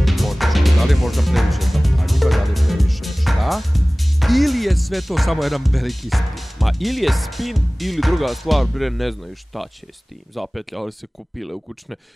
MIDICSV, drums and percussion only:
0, 0, Header, 1, 2, 480
1, 0, Start_track
1, 0, Key_signature, -1, "minor"
1, 0, Tempo, 476190
1, 900, Time_signature, 4, 2, 24, 8
1, 11173, End_track
2, 0, Start_track
2, 0, Title_t, "Drums"
2, 74, Note_on_c, 9, 38, 63
2, 74, Note_on_c, 9, 42, 39
2, 175, Note_off_c, 9, 38, 0
2, 175, Note_off_c, 9, 42, 0
2, 178, Note_on_c, 9, 82, 102
2, 180, Note_on_c, 9, 46, 109
2, 180, Note_on_c, 9, 51, 84
2, 279, Note_off_c, 9, 82, 0
2, 281, Note_off_c, 9, 46, 0
2, 281, Note_off_c, 9, 51, 0
2, 301, Note_on_c, 9, 82, 52
2, 314, Note_on_c, 9, 42, 54
2, 402, Note_off_c, 9, 82, 0
2, 415, Note_off_c, 9, 42, 0
2, 418, Note_on_c, 9, 82, 42
2, 420, Note_on_c, 9, 42, 85
2, 421, Note_on_c, 9, 39, 122
2, 519, Note_off_c, 9, 82, 0
2, 521, Note_off_c, 9, 39, 0
2, 521, Note_off_c, 9, 42, 0
2, 555, Note_on_c, 9, 38, 80
2, 555, Note_on_c, 9, 42, 40
2, 656, Note_off_c, 9, 38, 0
2, 656, Note_off_c, 9, 42, 0
2, 661, Note_on_c, 9, 38, 96
2, 661, Note_on_c, 9, 46, 92
2, 661, Note_on_c, 9, 51, 82
2, 666, Note_on_c, 9, 82, 80
2, 762, Note_off_c, 9, 38, 0
2, 762, Note_off_c, 9, 46, 0
2, 762, Note_off_c, 9, 51, 0
2, 767, Note_off_c, 9, 82, 0
2, 795, Note_on_c, 9, 42, 58
2, 795, Note_on_c, 9, 82, 53
2, 895, Note_off_c, 9, 82, 0
2, 896, Note_off_c, 9, 42, 0
2, 897, Note_on_c, 9, 82, 53
2, 900, Note_on_c, 9, 36, 113
2, 900, Note_on_c, 9, 42, 78
2, 900, Note_on_c, 9, 49, 85
2, 998, Note_off_c, 9, 82, 0
2, 1001, Note_off_c, 9, 36, 0
2, 1001, Note_off_c, 9, 42, 0
2, 1001, Note_off_c, 9, 49, 0
2, 1041, Note_on_c, 9, 82, 25
2, 1140, Note_off_c, 9, 82, 0
2, 1140, Note_on_c, 9, 82, 87
2, 1141, Note_on_c, 9, 46, 106
2, 1241, Note_off_c, 9, 82, 0
2, 1242, Note_off_c, 9, 46, 0
2, 1275, Note_on_c, 9, 42, 53
2, 1277, Note_on_c, 9, 82, 37
2, 1376, Note_off_c, 9, 42, 0
2, 1377, Note_off_c, 9, 82, 0
2, 1381, Note_on_c, 9, 36, 109
2, 1381, Note_on_c, 9, 39, 120
2, 1381, Note_on_c, 9, 42, 77
2, 1383, Note_on_c, 9, 82, 49
2, 1481, Note_off_c, 9, 36, 0
2, 1482, Note_off_c, 9, 39, 0
2, 1482, Note_off_c, 9, 42, 0
2, 1483, Note_off_c, 9, 82, 0
2, 1519, Note_on_c, 9, 82, 24
2, 1620, Note_off_c, 9, 82, 0
2, 1621, Note_on_c, 9, 46, 86
2, 1623, Note_on_c, 9, 82, 87
2, 1722, Note_off_c, 9, 46, 0
2, 1724, Note_off_c, 9, 82, 0
2, 1755, Note_on_c, 9, 42, 52
2, 1758, Note_on_c, 9, 82, 41
2, 1856, Note_off_c, 9, 42, 0
2, 1858, Note_off_c, 9, 82, 0
2, 1858, Note_on_c, 9, 82, 49
2, 1860, Note_on_c, 9, 36, 118
2, 1861, Note_on_c, 9, 42, 81
2, 1959, Note_off_c, 9, 82, 0
2, 1961, Note_off_c, 9, 36, 0
2, 1962, Note_off_c, 9, 42, 0
2, 1998, Note_on_c, 9, 82, 25
2, 2099, Note_off_c, 9, 82, 0
2, 2100, Note_on_c, 9, 46, 104
2, 2100, Note_on_c, 9, 82, 91
2, 2200, Note_off_c, 9, 82, 0
2, 2201, Note_off_c, 9, 46, 0
2, 2235, Note_on_c, 9, 82, 35
2, 2236, Note_on_c, 9, 42, 54
2, 2336, Note_off_c, 9, 82, 0
2, 2337, Note_off_c, 9, 42, 0
2, 2339, Note_on_c, 9, 82, 46
2, 2340, Note_on_c, 9, 42, 74
2, 2341, Note_on_c, 9, 36, 104
2, 2341, Note_on_c, 9, 39, 121
2, 2440, Note_off_c, 9, 82, 0
2, 2441, Note_off_c, 9, 36, 0
2, 2441, Note_off_c, 9, 42, 0
2, 2442, Note_off_c, 9, 39, 0
2, 2475, Note_on_c, 9, 42, 37
2, 2475, Note_on_c, 9, 82, 24
2, 2576, Note_off_c, 9, 42, 0
2, 2576, Note_off_c, 9, 82, 0
2, 2580, Note_on_c, 9, 82, 77
2, 2581, Note_on_c, 9, 46, 83
2, 2681, Note_off_c, 9, 82, 0
2, 2682, Note_off_c, 9, 46, 0
2, 2715, Note_on_c, 9, 42, 52
2, 2716, Note_on_c, 9, 82, 36
2, 2816, Note_off_c, 9, 42, 0
2, 2817, Note_off_c, 9, 82, 0
2, 2821, Note_on_c, 9, 36, 122
2, 2821, Note_on_c, 9, 42, 78
2, 2821, Note_on_c, 9, 82, 56
2, 2921, Note_off_c, 9, 36, 0
2, 2922, Note_off_c, 9, 42, 0
2, 2922, Note_off_c, 9, 82, 0
2, 2955, Note_on_c, 9, 82, 23
2, 3056, Note_off_c, 9, 82, 0
2, 3060, Note_on_c, 9, 46, 105
2, 3060, Note_on_c, 9, 82, 85
2, 3160, Note_off_c, 9, 82, 0
2, 3161, Note_off_c, 9, 46, 0
2, 3196, Note_on_c, 9, 42, 51
2, 3197, Note_on_c, 9, 82, 39
2, 3296, Note_off_c, 9, 82, 0
2, 3296, Note_on_c, 9, 82, 51
2, 3297, Note_off_c, 9, 42, 0
2, 3301, Note_on_c, 9, 36, 105
2, 3301, Note_on_c, 9, 39, 113
2, 3301, Note_on_c, 9, 42, 75
2, 3397, Note_off_c, 9, 82, 0
2, 3402, Note_off_c, 9, 36, 0
2, 3402, Note_off_c, 9, 39, 0
2, 3402, Note_off_c, 9, 42, 0
2, 3434, Note_on_c, 9, 82, 25
2, 3535, Note_off_c, 9, 82, 0
2, 3540, Note_on_c, 9, 82, 96
2, 3541, Note_on_c, 9, 46, 87
2, 3640, Note_off_c, 9, 82, 0
2, 3642, Note_off_c, 9, 46, 0
2, 3674, Note_on_c, 9, 82, 42
2, 3675, Note_on_c, 9, 42, 51
2, 3775, Note_off_c, 9, 42, 0
2, 3775, Note_off_c, 9, 82, 0
2, 3779, Note_on_c, 9, 82, 48
2, 3781, Note_on_c, 9, 36, 115
2, 3781, Note_on_c, 9, 42, 76
2, 3879, Note_off_c, 9, 82, 0
2, 3881, Note_off_c, 9, 36, 0
2, 3882, Note_off_c, 9, 42, 0
2, 3914, Note_on_c, 9, 82, 28
2, 4015, Note_off_c, 9, 82, 0
2, 4021, Note_on_c, 9, 46, 104
2, 4028, Note_on_c, 9, 82, 88
2, 4122, Note_off_c, 9, 46, 0
2, 4129, Note_off_c, 9, 82, 0
2, 4155, Note_on_c, 9, 42, 50
2, 4163, Note_on_c, 9, 82, 41
2, 4256, Note_off_c, 9, 42, 0
2, 4256, Note_off_c, 9, 82, 0
2, 4256, Note_on_c, 9, 82, 47
2, 4261, Note_on_c, 9, 36, 106
2, 4261, Note_on_c, 9, 39, 115
2, 4261, Note_on_c, 9, 42, 74
2, 4357, Note_off_c, 9, 82, 0
2, 4361, Note_off_c, 9, 36, 0
2, 4362, Note_off_c, 9, 39, 0
2, 4362, Note_off_c, 9, 42, 0
2, 4391, Note_on_c, 9, 82, 26
2, 4394, Note_on_c, 9, 42, 34
2, 4492, Note_off_c, 9, 82, 0
2, 4495, Note_off_c, 9, 42, 0
2, 4500, Note_on_c, 9, 46, 89
2, 4503, Note_on_c, 9, 82, 89
2, 4601, Note_off_c, 9, 46, 0
2, 4604, Note_off_c, 9, 82, 0
2, 4634, Note_on_c, 9, 42, 49
2, 4637, Note_on_c, 9, 82, 34
2, 4735, Note_off_c, 9, 42, 0
2, 4738, Note_off_c, 9, 82, 0
2, 4740, Note_on_c, 9, 42, 73
2, 4741, Note_on_c, 9, 36, 118
2, 4841, Note_off_c, 9, 36, 0
2, 4841, Note_off_c, 9, 42, 0
2, 4980, Note_on_c, 9, 46, 107
2, 5081, Note_off_c, 9, 46, 0
2, 5115, Note_on_c, 9, 42, 49
2, 5216, Note_off_c, 9, 42, 0
2, 5221, Note_on_c, 9, 36, 108
2, 5221, Note_on_c, 9, 39, 110
2, 5221, Note_on_c, 9, 42, 71
2, 5321, Note_off_c, 9, 36, 0
2, 5322, Note_off_c, 9, 39, 0
2, 5322, Note_off_c, 9, 42, 0
2, 5460, Note_on_c, 9, 46, 91
2, 5561, Note_off_c, 9, 46, 0
2, 5595, Note_on_c, 9, 42, 51
2, 5695, Note_off_c, 9, 42, 0
2, 5700, Note_on_c, 9, 42, 73
2, 5701, Note_on_c, 9, 36, 124
2, 5801, Note_off_c, 9, 36, 0
2, 5801, Note_off_c, 9, 42, 0
2, 5940, Note_on_c, 9, 46, 102
2, 6040, Note_off_c, 9, 46, 0
2, 6075, Note_on_c, 9, 42, 46
2, 6176, Note_off_c, 9, 42, 0
2, 6180, Note_on_c, 9, 42, 70
2, 6181, Note_on_c, 9, 36, 103
2, 6181, Note_on_c, 9, 39, 108
2, 6281, Note_off_c, 9, 36, 0
2, 6281, Note_off_c, 9, 42, 0
2, 6282, Note_off_c, 9, 39, 0
2, 6315, Note_on_c, 9, 42, 35
2, 6416, Note_off_c, 9, 42, 0
2, 6420, Note_on_c, 9, 46, 87
2, 6521, Note_off_c, 9, 46, 0
2, 6555, Note_on_c, 9, 42, 49
2, 6656, Note_off_c, 9, 42, 0
2, 6660, Note_on_c, 9, 42, 70
2, 6661, Note_on_c, 9, 36, 114
2, 6760, Note_off_c, 9, 42, 0
2, 6761, Note_off_c, 9, 36, 0
2, 6795, Note_on_c, 9, 42, 33
2, 6895, Note_off_c, 9, 42, 0
2, 6901, Note_on_c, 9, 46, 108
2, 7001, Note_off_c, 9, 46, 0
2, 7035, Note_on_c, 9, 42, 46
2, 7136, Note_off_c, 9, 42, 0
2, 7140, Note_on_c, 9, 36, 101
2, 7141, Note_on_c, 9, 39, 104
2, 7141, Note_on_c, 9, 42, 64
2, 7241, Note_off_c, 9, 36, 0
2, 7242, Note_off_c, 9, 39, 0
2, 7242, Note_off_c, 9, 42, 0
2, 7275, Note_on_c, 9, 39, 33
2, 7275, Note_on_c, 9, 42, 31
2, 7376, Note_off_c, 9, 39, 0
2, 7376, Note_off_c, 9, 42, 0
2, 7381, Note_on_c, 9, 46, 87
2, 7481, Note_off_c, 9, 46, 0
2, 7515, Note_on_c, 9, 42, 47
2, 7615, Note_off_c, 9, 42, 0
2, 7621, Note_on_c, 9, 36, 110
2, 7621, Note_on_c, 9, 42, 69
2, 7721, Note_off_c, 9, 36, 0
2, 7722, Note_off_c, 9, 42, 0
2, 7861, Note_on_c, 9, 46, 102
2, 7962, Note_off_c, 9, 46, 0
2, 7996, Note_on_c, 9, 42, 45
2, 8097, Note_off_c, 9, 42, 0
2, 8100, Note_on_c, 9, 36, 98
2, 8101, Note_on_c, 9, 39, 106
2, 8101, Note_on_c, 9, 42, 67
2, 8201, Note_off_c, 9, 36, 0
2, 8202, Note_off_c, 9, 39, 0
2, 8202, Note_off_c, 9, 42, 0
2, 8235, Note_on_c, 9, 42, 33
2, 8336, Note_off_c, 9, 42, 0
2, 8341, Note_on_c, 9, 46, 86
2, 8442, Note_off_c, 9, 46, 0
2, 8475, Note_on_c, 9, 42, 45
2, 8576, Note_off_c, 9, 42, 0
2, 8579, Note_on_c, 9, 38, 100
2, 8580, Note_on_c, 9, 36, 96
2, 8680, Note_off_c, 9, 38, 0
2, 8681, Note_off_c, 9, 36, 0
2, 11173, End_track
0, 0, End_of_file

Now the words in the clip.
podršku, da li je možda previše zapaljiva, da li je previše šta, ili je sve to samo jedan veliki spin. Ma ili je spin ili druga stvar, bre, ne znaju šta će s tim. Zapetljali se kupile u kućne.